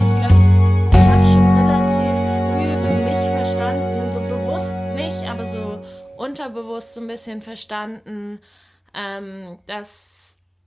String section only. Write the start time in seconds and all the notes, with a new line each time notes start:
Already playing: A#4 F#5 G#5 C#6
0.92 C#4 F#4 G#4 A#4 F#5